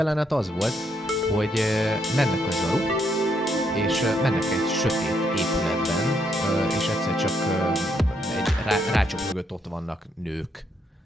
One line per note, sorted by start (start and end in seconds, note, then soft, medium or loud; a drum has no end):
0.38 7.96 E3 medium
0.38 7.96 A3 medium
0.38 7.96 C4 medium
0.38 9.32 E4 medium
0.38 4.15 A4 medium
0.61 open hi-hat medium
0.80 9.32 C5 medium
1.09 1.18 A4 medium
1.09 open hi-hat medium
1.23 1.29 A4 medium
1.57 open hi-hat medium
1.70 5.77 A5 medium
2.04 open hi-hat medium
2.52 open hi-hat loud
2.90 3.55 G4 medium
2.99 open hi-hat loud
3.47 open hi-hat medium
3.95 open hi-hat loud
4.18 7.96 G4 medium
4.42 open hi-hat loud
4.90 open hi-hat loud
5.38 open hi-hat medium
5.61 9.32 G5 medium
5.85 open hi-hat loud
6.33 open hi-hat loud
6.71 open hi-hat medium
6.81 open hi-hat loud
7.28 open hi-hat loud
7.76 open hi-hat loud
7.99 9.32 G3 medium
7.99 9.32 A#3 medium
7.99 9.32 D4 medium
7.99 9.32 A#4 medium
7.99 kick loud
8.22 9.32 A#4 medium
8.22 open hi-hat medium
8.47 kick loud
8.47 clap loud
8.71 8.80 A4 medium
8.71 open hi-hat loud
8.85 8.91 A4 medium
8.95 kick loud
9.19 open hi-hat medium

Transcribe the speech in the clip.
jelenet az volt, hogy mennek a zsaruk, és mennek egy sötét épületben, és egyszer csak egy rá, rácsok mögött ott vannak nők,